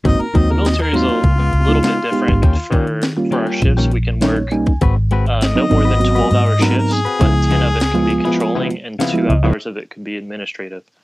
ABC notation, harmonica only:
X:1
M:4/4
L:1/16
Q:1/4=101
K:Ebmix
V:1 name="Harmonica"
e B e B e B F8- F2- | F2 z12 z2 | [K:Db] z4 e8 B B A2- | A8- A2 z6 |]